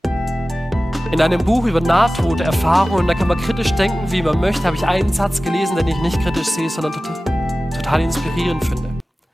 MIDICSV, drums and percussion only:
0, 0, Header, 1, 2, 480
1, 0, Start_track
1, 0, Tempo, 451128
1, 49, Time_signature, 4, 2, 24, 8
1, 9578, End_track
2, 0, Start_track
2, 0, Title_t, "Drums"
2, 49, Note_on_c, 9, 36, 110
2, 49, Note_on_c, 9, 42, 76
2, 155, Note_off_c, 9, 36, 0
2, 155, Note_off_c, 9, 42, 0
2, 293, Note_on_c, 9, 42, 76
2, 399, Note_off_c, 9, 42, 0
2, 528, Note_on_c, 9, 42, 82
2, 635, Note_off_c, 9, 42, 0
2, 768, Note_on_c, 9, 36, 88
2, 875, Note_off_c, 9, 36, 0
2, 1000, Note_on_c, 9, 39, 96
2, 1009, Note_on_c, 9, 38, 120
2, 1012, Note_on_c, 9, 42, 79
2, 1106, Note_off_c, 9, 39, 0
2, 1115, Note_off_c, 9, 38, 0
2, 1118, Note_off_c, 9, 42, 0
2, 1128, Note_on_c, 9, 37, 103
2, 1234, Note_off_c, 9, 37, 0
2, 1249, Note_on_c, 9, 42, 80
2, 1355, Note_off_c, 9, 42, 0
2, 1489, Note_on_c, 9, 36, 98
2, 1489, Note_on_c, 9, 42, 47
2, 1569, Note_off_c, 9, 42, 0
2, 1569, Note_on_c, 9, 42, 66
2, 1595, Note_off_c, 9, 36, 0
2, 1649, Note_off_c, 9, 42, 0
2, 1649, Note_on_c, 9, 42, 82
2, 1755, Note_off_c, 9, 42, 0
2, 1969, Note_on_c, 9, 42, 78
2, 2075, Note_off_c, 9, 42, 0
2, 2209, Note_on_c, 9, 42, 76
2, 2213, Note_on_c, 9, 46, 83
2, 2289, Note_off_c, 9, 42, 0
2, 2289, Note_on_c, 9, 42, 72
2, 2319, Note_off_c, 9, 46, 0
2, 2328, Note_on_c, 9, 36, 93
2, 2369, Note_off_c, 9, 42, 0
2, 2369, Note_on_c, 9, 42, 64
2, 2434, Note_off_c, 9, 36, 0
2, 2449, Note_off_c, 9, 42, 0
2, 2449, Note_on_c, 9, 42, 55
2, 2529, Note_off_c, 9, 42, 0
2, 2529, Note_on_c, 9, 42, 51
2, 2609, Note_off_c, 9, 42, 0
2, 2609, Note_on_c, 9, 42, 46
2, 2688, Note_on_c, 9, 36, 88
2, 2715, Note_off_c, 9, 42, 0
2, 2795, Note_off_c, 9, 36, 0
2, 2920, Note_on_c, 9, 39, 95
2, 2929, Note_on_c, 9, 38, 123
2, 2932, Note_on_c, 9, 42, 75
2, 3026, Note_off_c, 9, 39, 0
2, 3035, Note_off_c, 9, 38, 0
2, 3039, Note_off_c, 9, 42, 0
2, 3048, Note_on_c, 9, 37, 103
2, 3154, Note_off_c, 9, 37, 0
2, 3168, Note_on_c, 9, 36, 98
2, 3169, Note_on_c, 9, 42, 88
2, 3275, Note_off_c, 9, 36, 0
2, 3275, Note_off_c, 9, 42, 0
2, 3409, Note_on_c, 9, 36, 98
2, 3413, Note_on_c, 9, 42, 75
2, 3515, Note_off_c, 9, 36, 0
2, 3519, Note_off_c, 9, 42, 0
2, 3652, Note_on_c, 9, 42, 74
2, 3758, Note_off_c, 9, 42, 0
2, 3889, Note_on_c, 9, 36, 107
2, 3889, Note_on_c, 9, 42, 76
2, 3995, Note_off_c, 9, 36, 0
2, 3995, Note_off_c, 9, 42, 0
2, 4133, Note_on_c, 9, 42, 79
2, 4239, Note_off_c, 9, 42, 0
2, 4368, Note_on_c, 9, 42, 80
2, 4475, Note_off_c, 9, 42, 0
2, 4609, Note_on_c, 9, 36, 87
2, 4715, Note_off_c, 9, 36, 0
2, 4840, Note_on_c, 9, 39, 98
2, 4849, Note_on_c, 9, 38, 118
2, 4852, Note_on_c, 9, 42, 74
2, 4946, Note_off_c, 9, 39, 0
2, 4955, Note_off_c, 9, 38, 0
2, 4959, Note_off_c, 9, 42, 0
2, 4968, Note_on_c, 9, 37, 105
2, 5075, Note_off_c, 9, 37, 0
2, 5089, Note_on_c, 9, 42, 79
2, 5196, Note_off_c, 9, 42, 0
2, 5329, Note_on_c, 9, 36, 97
2, 5329, Note_on_c, 9, 42, 46
2, 5409, Note_off_c, 9, 42, 0
2, 5409, Note_on_c, 9, 42, 62
2, 5436, Note_off_c, 9, 36, 0
2, 5489, Note_off_c, 9, 42, 0
2, 5489, Note_on_c, 9, 42, 78
2, 5595, Note_off_c, 9, 42, 0
2, 5809, Note_on_c, 9, 42, 73
2, 5916, Note_off_c, 9, 42, 0
2, 6049, Note_on_c, 9, 42, 64
2, 6155, Note_off_c, 9, 42, 0
2, 6168, Note_on_c, 9, 36, 93
2, 6169, Note_on_c, 9, 42, 63
2, 6274, Note_off_c, 9, 36, 0
2, 6275, Note_off_c, 9, 42, 0
2, 6288, Note_on_c, 9, 42, 82
2, 6395, Note_off_c, 9, 42, 0
2, 6529, Note_on_c, 9, 36, 87
2, 6635, Note_off_c, 9, 36, 0
2, 6760, Note_on_c, 9, 39, 93
2, 6769, Note_on_c, 9, 38, 120
2, 6772, Note_on_c, 9, 42, 77
2, 6867, Note_off_c, 9, 39, 0
2, 6875, Note_off_c, 9, 38, 0
2, 6879, Note_off_c, 9, 42, 0
2, 6888, Note_on_c, 9, 37, 105
2, 6995, Note_off_c, 9, 37, 0
2, 7009, Note_on_c, 9, 42, 88
2, 7115, Note_off_c, 9, 42, 0
2, 7249, Note_on_c, 9, 42, 49
2, 7355, Note_off_c, 9, 42, 0
2, 7369, Note_on_c, 9, 42, 81
2, 7475, Note_off_c, 9, 42, 0
2, 7489, Note_on_c, 9, 42, 75
2, 7595, Note_off_c, 9, 42, 0
2, 7609, Note_on_c, 9, 42, 46
2, 7715, Note_off_c, 9, 42, 0
2, 7729, Note_on_c, 9, 36, 108
2, 7729, Note_on_c, 9, 42, 74
2, 7835, Note_off_c, 9, 36, 0
2, 7835, Note_off_c, 9, 42, 0
2, 7973, Note_on_c, 9, 42, 78
2, 8079, Note_off_c, 9, 42, 0
2, 8208, Note_on_c, 9, 42, 78
2, 8315, Note_off_c, 9, 42, 0
2, 8449, Note_on_c, 9, 36, 87
2, 8555, Note_off_c, 9, 36, 0
2, 8680, Note_on_c, 9, 39, 96
2, 8689, Note_on_c, 9, 38, 120
2, 8693, Note_on_c, 9, 42, 77
2, 8787, Note_off_c, 9, 39, 0
2, 8796, Note_off_c, 9, 38, 0
2, 8799, Note_off_c, 9, 42, 0
2, 8809, Note_on_c, 9, 37, 102
2, 8915, Note_off_c, 9, 37, 0
2, 8929, Note_on_c, 9, 42, 79
2, 9036, Note_off_c, 9, 42, 0
2, 9169, Note_on_c, 9, 36, 99
2, 9169, Note_on_c, 9, 42, 48
2, 9249, Note_off_c, 9, 42, 0
2, 9249, Note_on_c, 9, 42, 64
2, 9276, Note_off_c, 9, 36, 0
2, 9329, Note_off_c, 9, 42, 0
2, 9329, Note_on_c, 9, 42, 77
2, 9435, Note_off_c, 9, 42, 0
2, 9578, End_track
0, 0, End_of_file